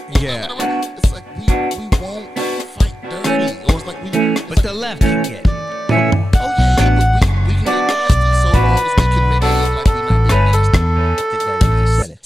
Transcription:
0.15 kick loud
0.15 cross-stick loud
0.15 closed hi-hat medium
0.59 0.79 B3 medium
0.59 0.79 D4 medium
0.59 0.80 F#4 medium
0.59 closed hi-hat medium
0.83 closed hi-hat soft
1.04 kick loud
1.04 closed hi-hat medium
1.48 1.68 B3 medium
1.48 1.68 D4 medium
1.48 1.68 F#4 medium
1.48 kick medium
1.48 closed hi-hat medium
1.71 closed hi-hat medium
1.92 kick loud
1.92 cross-stick loud
1.92 closed hi-hat medium
2.36 2.56 B3 medium
2.36 2.56 D4 medium
2.36 2.57 F#4 medium
2.36 open hi-hat medium
2.60 closed hi-hat soft
2.80 kick loud
2.80 closed hi-hat medium
3.24 3.44 E3 medium
3.24 3.45 A3 medium
3.24 3.45 C#4 medium
3.24 cross-stick medium
3.24 closed hi-hat medium
3.48 closed hi-hat soft
3.69 kick loud
3.69 cross-stick loud
3.69 closed hi-hat medium
4.13 4.33 E3 medium
4.13 4.33 A3 loud
4.13 4.33 C#4 loud
4.13 closed hi-hat medium
4.36 cross-stick medium
4.36 closed hi-hat soft
4.57 kick loud
4.57 closed hi-hat medium
5.01 5.21 E3 medium
5.01 5.21 A3 medium
5.01 5.21 C#4 loud
5.01 kick medium
5.01 closed hi-hat medium
5.24 closed hi-hat medium
5.45 5.92 D5 medium
5.45 kick loud
5.45 high tom medium
5.89 6.09 E3 medium
5.89 6.09 A3 medium
5.89 6.10 C#4 medium
5.89 6.11 E5 medium
5.89 mid tom medium
6.12 floor tom medium
6.33 7.18 F#5 loud
6.33 kick loud
6.33 closed hi-hat medium
6.58 6.76 B1 loud
6.77 7.17 A1 medium
6.77 6.97 B3 medium
6.77 6.97 D4 medium
6.77 6.98 F#4 medium
6.77 cross-stick medium
6.77 closed hi-hat medium
7.01 closed hi-hat soft
7.22 7.60 F#1 loud
7.22 kick loud
7.22 cross-stick loud
7.22 closed hi-hat medium
7.65 7.85 B3 medium
7.65 7.86 D4 medium
7.65 7.86 F#4 medium
7.65 8.57 D5 loud
7.65 closed hi-hat medium
7.89 cross-stick medium
7.89 closed hi-hat soft
8.10 8.48 B1 medium
8.10 kick loud
8.10 closed hi-hat medium
8.54 8.74 A1 medium
8.54 8.73 B3 medium
8.54 8.74 D4 medium
8.54 8.74 F#4 loud
8.54 9.38 B4 loud
8.54 kick medium
8.54 closed hi-hat medium
8.77 closed hi-hat medium
8.98 9.74 B1 medium
8.98 kick loud
8.98 cross-stick loud
8.98 closed hi-hat medium
9.41 9.61 B3 medium
9.41 9.61 D4 medium
9.41 9.62 F#4 medium
9.41 9.83 A4 medium
9.41 open hi-hat medium
9.65 closed hi-hat soft
9.86 10.32 A4 medium
9.86 kick loud
9.86 closed hi-hat medium
10.10 10.28 A1 loud
10.29 10.68 G1 medium
10.29 10.49 E3 medium
10.29 10.49 A3 medium
10.29 10.50 C#4 medium
10.29 10.54 B4 loud
10.29 cross-stick medium
10.29 closed hi-hat medium
10.53 12.02 A4 medium
10.53 closed hi-hat medium
10.74 11.12 E2 medium
10.74 kick loud
10.74 cross-stick loud
10.74 closed hi-hat medium
11.18 closed hi-hat medium
11.40 closed hi-hat soft
11.61 12.00 A1 loud
11.61 kick loud
11.61 closed hi-hat medium

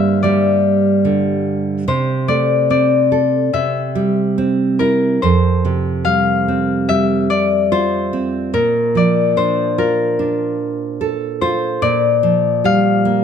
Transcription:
0.00 1.83 G2 medium
0.00 0.60 D3 soft
0.00 0.23 G3 medium
0.00 1.42 A#3 soft
0.00 0.56 C5 medium
0.00 0.22 D5 medium
0.00 1.54 E5 medium
0.23 1.84 G3 medium
0.23 2.07 D5 medium
1.05 1.85 D3 soft
1.88 3.49 C3 medium
1.88 3.86 C5 medium
2.28 3.49 A3 medium
2.28 2.70 D5 medium
2.70 3.50 C4 soft
2.70 4.55 D5 medium
3.12 3.52 A4 soft
3.53 5.18 C3 medium
3.53 5.26 E5 medium
3.95 5.18 G3 soft
4.38 5.19 C4 medium
4.79 5.21 E4 soft
4.79 6.91 A#4 medium
5.22 8.50 F2 medium
5.22 7.20 C5 medium
5.65 7.27 C3 soft
6.05 6.89 G3 soft
6.05 6.95 F5 medium
6.48 8.09 C4 soft
6.89 8.50 G3 soft
6.89 8.61 E5 medium
7.30 8.97 D5 medium
7.72 8.52 F4 medium
7.72 9.37 C5 medium
8.13 8.53 C4 soft
8.54 11.78 A#2 medium
8.54 9.78 A#4 medium
8.95 10.56 F3 soft
8.95 10.82 D5 medium
9.37 10.18 D4 medium
9.37 11.35 C5 medium
9.78 11.38 F4 soft
9.78 11.90 A#4 medium
10.19 11.79 D4 medium
11.01 11.80 A4 medium
11.41 11.81 F4 medium
11.41 13.23 C5 medium
11.82 13.23 A#2 medium
11.82 13.23 D5 medium
12.23 13.23 F3 soft
12.64 13.23 G3 medium
12.64 13.23 F5 loud
13.05 13.23 A#3 medium

